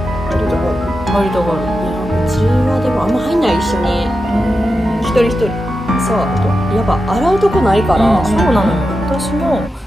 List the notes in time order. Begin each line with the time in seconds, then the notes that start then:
Already playing: E1 E2 B3 G#4 D#5 B5
0.07 B5
0.27 D#5
0.46 B3 G#4
0.68 D#5
0.88 B5
1.07 B1 G#5
1.29 A4
1.47 D#4 D#5
1.67 A3 G#5
1.88 D#5
2.09 D#4 A4
2.29 D#5
2.48 G#5
2.67 D#4 D#5
2.86 A3 A4
3.06 D#4 D#5
3.28 G#5
3.47 C#2 A#5
3.67 B4
3.85 F5
4.05 B3 A#5
4.24 F5
4.44 B4
4.63 F5
4.85 A#5
5.04 A1 C#6
5.27 B4
5.48 F#5
5.68 B3 C#6
5.88 B1 D6
6.07 G#4
6.26 F#5
6.49 D4 D6
6.69 F#5
6.90 G#4
7.12 F#5
7.32 D6
7.52 D#2 A#5
7.73 F#4
7.93 F5
8.16 D#4 A#5
8.38 B1 A5
8.59 D4
8.81 C#5
9.02 D4 A5
9.23 C#5
9.45 D4
9.65 C#5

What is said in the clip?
入りたがる？入りたがる。いやうちはでもあんま入んない一緒に。うん。一人一人。そうやっぱ洗うとこないから、うんそうなのよ。私も